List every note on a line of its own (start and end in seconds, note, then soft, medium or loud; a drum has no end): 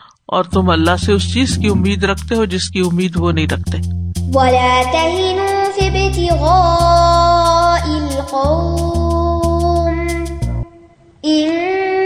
0.53 0.97 F2 medium
0.53 cabasa soft
0.86 cabasa medium
1.02 1.46 F2 medium
1.02 cabasa soft
1.19 cabasa soft
1.52 2.02 F2 medium
1.52 cabasa medium
1.69 cabasa soft
1.85 cabasa soft
2.02 2.51 D#2 medium
2.18 cabasa medium
2.35 cabasa soft
2.51 2.95 F2 medium
2.51 cabasa soft
2.84 cabasa medium
3.00 cabasa soft
3.16 3.61 F2 medium
3.16 cabasa soft
3.50 cabasa medium
3.67 4.11 F2 medium
3.67 cabasa soft
3.83 cabasa soft
4.16 4.65 F2 medium
4.16 cabasa medium
4.33 cabasa soft
4.49 cabasa soft
4.65 5.15 D#2 medium
4.82 cabasa medium
4.99 cabasa soft
5.15 5.59 F2 medium
5.15 cabasa soft
5.48 cabasa medium
5.65 cabasa soft
5.81 6.25 C2 medium
5.81 cabasa soft
6.13 cabasa medium
6.30 6.74 C2 medium
6.30 cabasa soft
6.47 cabasa soft
6.80 7.29 C2 medium
6.80 cabasa medium
6.97 cabasa soft
7.13 cabasa soft
7.29 7.78 A#1 medium
7.45 cabasa medium
7.62 cabasa soft
7.78 8.22 D#2 medium
7.78 cabasa soft
8.11 cabasa medium
8.28 cabasa soft
8.44 8.89 D#2 medium
8.44 cabasa soft
8.77 cabasa medium
8.94 9.38 D#2 medium
8.94 cabasa soft
9.10 cabasa soft
9.43 9.92 D#2 medium
9.43 cabasa medium
9.60 cabasa soft
9.76 cabasa soft
9.92 10.37 C#2 loud
10.09 cabasa medium
10.26 cabasa soft
10.42 10.63 A#1 medium
10.42 cabasa soft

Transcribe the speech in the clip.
اور تم اللہ سے اس چیز کی امید رکھتے ہو جس کی امید وہ نہیں رکھتے۔ ولا تهنوا في ابتغاء القوم إن